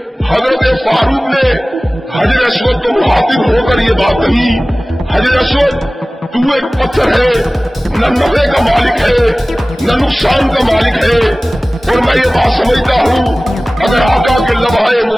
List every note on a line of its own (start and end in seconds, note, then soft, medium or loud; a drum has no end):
0.20 5.91 E4 medium
0.20 kick loud
0.20 closed hi-hat medium
0.30 0.34 E3 loud
0.30 closed hi-hat soft
0.40 closed hi-hat loud
0.51 0.56 E4 medium
0.51 closed hi-hat medium
0.61 kick loud
0.61 closed hi-hat medium
0.71 0.77 E3 medium
0.71 closed hi-hat soft
0.81 closed hi-hat medium
0.91 0.95 E3 medium
0.91 closed hi-hat medium
0.96 5.91 B4 medium
1.02 kick loud
1.02 closed hi-hat medium
1.12 1.14 E3 medium
1.22 closed hi-hat medium
1.32 1.34 F3 medium
1.32 5.91 E5 medium
1.32 closed hi-hat medium
1.42 kick loud
1.42 closed hi-hat medium
1.53 1.56 E3 loud
1.53 closed hi-hat soft
1.63 closed hi-hat medium
1.73 1.79 E4 medium
1.73 closed hi-hat medium
1.83 kick loud
1.83 closed hi-hat medium
1.93 1.99 E3 medium
1.93 closed hi-hat soft
2.04 closed hi-hat loud
2.14 2.18 E3 medium
2.14 closed hi-hat medium
2.24 kick loud
2.24 closed hi-hat soft
2.34 2.37 E3 medium
2.34 closed hi-hat soft
2.44 closed hi-hat medium
2.55 2.57 F3 medium
2.55 closed hi-hat medium
2.65 kick loud
2.65 closed hi-hat medium
2.75 2.79 E3 loud
2.75 closed hi-hat soft
2.85 closed hi-hat loud
2.95 3.01 E4 medium
2.95 closed hi-hat medium
3.06 kick loud
3.06 closed hi-hat soft
3.16 3.22 E3 medium
3.16 closed hi-hat soft
3.26 closed hi-hat loud
3.36 3.40 E3 medium
3.36 closed hi-hat medium
3.46 kick loud
3.46 closed hi-hat medium
3.57 3.59 E3 medium
3.57 closed hi-hat soft
3.67 3.74 E1 loud
3.67 closed hi-hat medium
3.77 3.84 E1 medium
3.77 3.79 F3 medium
3.77 closed hi-hat soft
3.87 kick loud
3.87 closed hi-hat medium
3.97 4.01 E3 loud
3.97 closed hi-hat soft
4.08 4.15 E1 medium
4.08 closed hi-hat medium
4.18 4.25 E1 medium
4.18 4.24 E4 medium
4.18 closed hi-hat soft
4.28 kick loud
4.28 closed hi-hat soft
4.38 4.44 E3 medium
4.38 closed hi-hat soft
4.49 4.55 E1 medium
4.49 closed hi-hat medium
4.59 4.66 E1 medium
4.59 4.63 E3 medium
4.59 closed hi-hat soft
4.69 kick loud
4.69 closed hi-hat soft
4.79 4.81 E3 medium
4.79 closed hi-hat soft
4.89 4.96 E2 medium
4.89 closed hi-hat medium
5.00 5.06 E1 medium
5.00 5.02 F3 medium
5.00 closed hi-hat medium
5.10 kick loud
5.10 closed hi-hat medium
5.20 5.24 E3 loud
5.20 closed hi-hat soft
5.30 5.37 E1 loud
5.30 closed hi-hat medium
5.40 5.47 E1 medium
5.40 5.46 E4 medium
5.40 closed hi-hat medium
5.51 kick loud
5.51 closed hi-hat soft
5.61 5.67 E3 medium
5.61 closed hi-hat soft
5.71 5.78 E1 loud
5.71 closed hi-hat medium
5.81 5.88 E1 medium
5.81 5.85 E3 medium
5.81 closed hi-hat soft
6.02 6.04 E3 medium
6.22 6.26 E3 medium
6.42 6.45 E3 loud
6.63 6.67 E4 medium
6.73 kick loud
6.73 closed hi-hat medium
6.73 tambourine soft
6.83 6.87 E3 loud
6.83 closed hi-hat soft
6.83 tambourine soft
6.93 7.00 E1 loud
6.93 open hi-hat loud
6.93 tambourine loud
7.03 7.11 E1 medium
7.03 7.09 E4 medium
7.03 closed hi-hat medium
7.03 tambourine soft
7.14 kick loud
7.14 clap loud
7.14 closed hi-hat medium
7.14 tambourine medium
7.24 7.30 E3 medium
7.24 closed hi-hat soft
7.24 tambourine soft
7.34 7.41 E1 loud
7.34 open hi-hat loud
7.34 tambourine medium
7.44 7.51 E1 medium
7.44 7.48 E3 medium
7.44 closed hi-hat medium
7.44 tambourine soft
7.55 kick loud
7.55 closed hi-hat medium
7.55 tambourine soft
7.65 7.67 E3 medium
7.65 closed hi-hat soft
7.65 tambourine soft
7.75 7.82 E1 medium
7.75 open hi-hat loud
7.75 tambourine medium
7.85 7.92 E1 medium
7.85 7.88 F3 medium
7.85 closed hi-hat medium
7.85 tambourine soft
7.95 kick loud
7.95 clap loud
7.95 closed hi-hat medium
7.95 tambourine medium
8.06 8.09 E3 loud
8.06 closed hi-hat soft
8.06 tambourine soft
8.16 8.23 E2 medium
8.16 open hi-hat loud
8.16 tambourine medium
8.26 8.33 E1 medium
8.26 8.32 E4 medium
8.26 closed hi-hat medium
8.26 tambourine soft
8.35 kick loud
8.35 closed hi-hat medium
8.35 tambourine medium
8.46 8.52 E3 medium
8.46 closed hi-hat soft
8.46 tambourine soft
8.57 8.64 E1 loud
8.57 open hi-hat loud
8.57 tambourine medium
8.67 8.74 E1 medium
8.67 8.71 E3 medium
8.67 closed hi-hat medium
8.67 tambourine soft
8.77 kick loud
8.77 clap loud
8.77 closed hi-hat medium
8.77 tambourine medium
8.87 8.90 E3 medium
8.87 closed hi-hat soft
8.87 tambourine soft
8.97 9.04 E1 loud
8.97 open hi-hat loud
8.97 tambourine loud
9.08 9.15 E1 medium
9.08 9.10 F3 medium
9.08 closed hi-hat medium
9.08 tambourine soft
9.18 kick loud
9.18 closed hi-hat medium
9.18 tambourine medium
9.28 9.32 E3 loud
9.28 closed hi-hat soft
9.28 tambourine soft
9.38 9.45 E1 medium
9.38 open hi-hat loud
9.38 tambourine medium
9.48 9.55 E1 medium
9.48 9.54 E4 medium
9.48 closed hi-hat medium
9.48 tambourine soft
9.59 kick loud
9.59 clap loud
9.59 closed hi-hat medium
9.59 tambourine medium
9.69 9.75 E3 medium
9.69 closed hi-hat soft
9.69 tambourine soft
9.79 9.86 E2 medium
9.79 open hi-hat loud
9.79 tambourine medium
9.89 9.96 E1 medium
9.89 9.93 E3 medium
9.89 closed hi-hat medium
9.89 tambourine soft
9.99 kick loud
9.99 closed hi-hat medium
9.99 tambourine soft
10.09 10.12 E3 medium
10.09 closed hi-hat soft
10.09 tambourine soft
10.19 10.27 E1 loud
10.19 open hi-hat loud
10.19 tambourine medium
10.30 10.37 E1 medium
10.30 10.32 F3 medium
10.30 closed hi-hat medium
10.30 tambourine soft
10.40 kick loud
10.40 clap loud
10.40 closed hi-hat medium
10.40 tambourine medium
10.51 10.54 E3 loud
10.51 closed hi-hat soft
10.51 tambourine soft
10.60 10.68 E1 medium
10.60 open hi-hat loud
10.60 tambourine medium
10.70 10.78 E1 medium
10.70 10.77 E4 medium
10.70 closed hi-hat soft
10.70 tambourine soft
10.81 kick loud
10.81 closed hi-hat medium
10.81 tambourine medium
10.91 10.97 E3 medium
10.91 closed hi-hat soft
10.91 tambourine soft
11.01 11.08 E1 medium
11.01 open hi-hat loud
11.01 tambourine loud
11.12 11.19 E1 medium
11.12 11.16 E3 medium
11.12 closed hi-hat medium
11.12 tambourine soft
11.22 kick loud
11.22 clap loud
11.22 closed hi-hat medium
11.22 tambourine medium
11.31 11.34 E3 medium
11.31 closed hi-hat soft
11.31 tambourine soft
11.42 11.49 E2 medium
11.42 open hi-hat loud
11.42 tambourine medium
11.52 11.60 E1 medium
11.52 11.55 F3 medium
11.52 closed hi-hat medium
11.52 tambourine soft
11.63 kick loud
11.63 closed hi-hat soft
11.63 tambourine medium
11.73 11.77 E3 loud
11.73 closed hi-hat soft
11.73 tambourine soft
11.83 11.90 E1 loud
11.83 open hi-hat loud
11.83 tambourine medium
11.93 12.00 E1 medium
11.93 11.99 E4 medium
11.93 closed hi-hat soft
11.93 tambourine soft
12.03 kick loud
12.03 clap loud
12.03 closed hi-hat soft
12.03 tambourine medium
12.14 12.20 E3 medium
12.14 closed hi-hat soft
12.14 tambourine soft
12.24 12.31 E1 loud
12.24 open hi-hat loud
12.24 tambourine medium
12.34 12.41 E1 medium
12.34 12.38 E3 medium
12.34 closed hi-hat soft
12.34 tambourine soft
12.44 kick loud
12.44 closed hi-hat medium
12.44 tambourine soft
12.54 12.57 E3 medium
12.54 closed hi-hat soft
12.54 tambourine soft
12.65 12.72 E1 medium
12.65 open hi-hat loud
12.65 tambourine medium
12.74 12.82 E1 medium
12.74 12.79 E3 medium
12.74 clap soft
12.74 closed hi-hat soft
12.74 tambourine soft
12.85 kick loud
12.85 clap loud
12.85 closed hi-hat soft
12.85 tambourine medium
12.95 12.98 E3 loud
12.95 closed hi-hat soft
12.95 tambourine soft
13.06 13.13 E2 medium
13.06 open hi-hat loud
13.06 tambourine medium
13.06 zap medium
13.16 13.23 E1 medium
13.16 13.20 E4 medium
13.16 closed hi-hat soft
13.16 tambourine soft
13.26 14.76 B3 medium
13.26 14.76 B4 medium
13.26 kick loud
13.26 closed hi-hat soft
13.26 tambourine soft
13.36 13.42 E3 medium
13.36 closed hi-hat soft
13.36 tambourine soft
13.46 13.53 E1 loud
13.46 13.58 G3 medium
13.46 open hi-hat loud
13.46 tambourine medium
13.46 high woodblock soft
13.56 13.64 E1 medium
13.56 13.61 E3 medium
13.56 closed hi-hat medium
13.56 tambourine soft
13.67 kick loud
13.67 clap loud
13.67 closed hi-hat soft
13.67 tambourine medium
13.77 13.79 E3 medium
13.77 closed hi-hat soft
13.77 tambourine soft
13.77 high woodblock medium
13.87 13.94 E1 loud
13.87 open hi-hat loud
13.87 tambourine medium
13.97 14.04 E1 medium
13.97 14.00 F3 medium
13.97 closed hi-hat soft
13.97 tambourine soft
14.07 kick loud
14.07 closed hi-hat soft
14.07 tambourine medium
14.18 14.22 E3 loud
14.18 closed hi-hat soft
14.18 tambourine soft
14.18 high woodblock soft
14.28 14.35 E1 medium
14.28 open hi-hat loud
14.28 tambourine medium
14.38 14.45 E1 medium
14.38 14.44 E4 medium
14.38 closed hi-hat medium
14.38 tambourine soft
14.48 kick loud
14.48 clap loud
14.48 closed hi-hat medium
14.48 tambourine medium
14.58 14.64 E3 medium
14.58 closed hi-hat soft
14.58 tambourine soft
14.58 high woodblock soft
14.69 14.76 E2 medium
14.69 14.76 G3 medium
14.69 open hi-hat loud
14.69 tambourine medium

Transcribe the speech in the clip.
حضرت فاروق نے حضر اسود کو محافظ ہو کر یہ بات کہی حضر اسود، تو ایک پتھر ہے، نہ نفے کا مالک ہے، نہ نقصان کا مالک ہے۔ اور میں یہ بات سمجھتا ہوں، اگر آقا کے لمحے